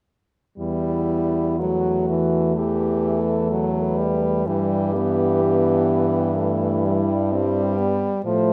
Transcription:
french horn
0.58 E2 G3 B3 E4
1.59 F#3 A3 F#4
2.10 E3
2.57 E3 G4
3.20 A4
3.51 F#3
3.84 B4
3.98 G3
4.46 G2 E3 G3 G4
4.95 E3 B3
5.43 B3
6.37 A3 E4
6.85 G3
7.31 G3 C4
7.78 B3
8.26 A2 F3 A3 C5

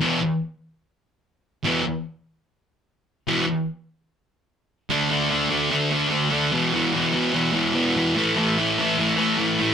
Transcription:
distorted electric guitar
0.00 E2 B2 E3
1.64 E2 B2 E3
3.27 E2 B2 E3
4.90 D3 A3 D4
5.10 D3 A3 D4
5.30 D3 A3 D4
5.50 D3 A3 D4
5.71 D3 A3 D4
5.91 D3 A3 D4
6.10 D3 A3 D4
6.30 D3 A3 D4
6.52 E2 B2 E3
6.73 E2 B2 E3
6.94 E2 B2 E3
7.14 E2 B2 E3
7.33 E2 B2 E3
7.53 E2 B2 E3
7.74 E2 B2 E3
7.96 E2 B2 E3
8.16 A2 E3 A3
8.36 A2 E3 A3
8.58 A2 E3 A3
8.78 A2 E3 A3
8.98 A2 E3 A3
9.17 A2 E3 A3
9.38 A2 E3 A3
9.59 A2 E3 A3

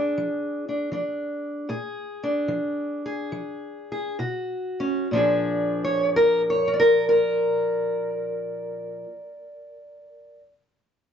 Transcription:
steel-string acoustic guitar
Already playing: F3 D4 G#4
0.18 F3
0.69 D4
0.92 F3 D4
1.69 A#2 G#4
2.23 D4
2.48 F3
3.06 G#4
3.32 F3
3.92 G#4
4.19 B2 F#4
4.80 C#4
5.11 A#2 F3
5.15 D4 G#4
5.84 C#5
6.16 A#4
6.50 C#5
6.68 A#4
6.74 D5
6.80 A#4
7.09 A#4

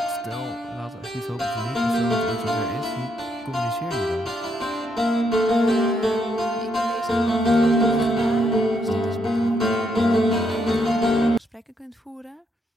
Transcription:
harpsichord
Already playing: F4
0.31 D4
1.04 G4
1.39 C4 F4
1.57 E4
1.75 A#3 F4
1.93 G4
2.10 A3 F4
2.28 E4
2.46 D4 F4
2.83 E4
3.18 D4
3.54 F4
3.91 E4 G4
4.26 D4 F4
4.44 E4
4.60 C4 D4
4.97 A#3 E4
5.32 A3 F4
5.49 A#3
5.67 C4 G4
6.03 A3 A4
6.38 F4
6.74 C4 F4
7.09 F2 A#3
7.27 A3
7.45 D#2 A#3 G4
7.63 C4
7.80 D2 A#3
7.99 A3
8.17 A#2 G3
8.52 A2
8.88 G2
9.24 A#2
9.60 A2 C4 F4
9.95 G2 A#3
10.14 A3
10.31 F2 G3 D#4
10.49 D4
10.67 D#2 A3 D#4
10.85 F4
11.02 D2 A#3 G4
11.19 D#2

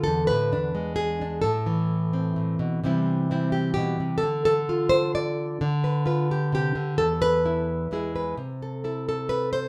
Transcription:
nylon-string guitar
Already playing: D3
0.04 E2 A4
0.27 A2 B4
0.52 E2 D4
0.75 G#3
0.96 G#4
1.21 D4
1.42 A2 A4
1.66 E3
2.13 C4
2.36 A2
2.59 B2
2.84 C3 E3 G3 C4 E4
3.31 G3 C4 E4
3.52 G4
3.74 B2 G4
4.00 C3
4.18 A4
4.23 D3
4.45 A4
4.69 F4
4.89 C5
5.15 D5
5.61 D3
5.84 B4
6.06 F4 B4
6.31 G4
6.52 C3 G4
6.75 D3
6.98 E2 A4
7.22 B4
7.46 E4
7.91 E2 G#3 E4 G#4
8.16 B4
8.37 C3
8.62 A4
8.84 E4 A4
9.09 A4
9.29 B4
9.53 C5

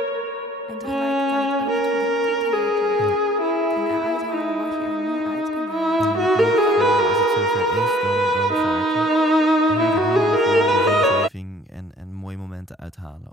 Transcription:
viola
0.86 C#4
1.70 A#4
2.52 G#4
3.41 E4
4.33 D#4
5.69 E4
6.17 F#4
6.39 A#4
6.58 G#4
6.80 B4
6.99 A#4
7.76 B4
8.52 D#4
9.79 E4
9.97 F#4
10.15 G#4
10.33 A#4
10.68 B4
10.87 D#5
11.03 C#5
11.24 E5

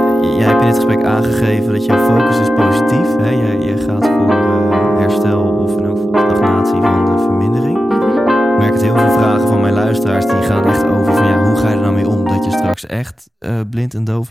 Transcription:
tine electric piano
Already playing: A#3 C#4 F4 G#4 C5
0.46 A#3 C#4 F4 G#4 C5
1.90 A#3 C#4 F4 G#4 C5
2.16 A#3 D4 D#4 G4 C5
2.58 A#3 D4 D#4 G4 C5
4.02 A#3 D4 D#4 G4 D#5
4.28 G#3 D#4 F4 G4 C5
4.70 G3 D#4 F4 G4 D#5
4.77 G#3
6.14 G#3 D#4 F4 G4 C5
6.41 A#3 D4 F4 G4 A4
6.83 A#3 D4 F4 G4 A#4
7.75 G4
7.91 G4 A#4
8.02 A4 C5
8.17 A#4 D5
8.26 A#3 C#4 F4 G#4 C5
8.95 A#3 C4 F4 G#4 C5
9.02 C#4
10.14 C#5 F5
10.29 A#4 C#5
10.56 G4 A#4
10.65 A#3 D4 D#4 G4 C5
11.07 A#3 D4 D#4 G4 A#4
11.17 C5
12.26 G5 A#5
12.53 D#5 G5
12.68 C5 D#5

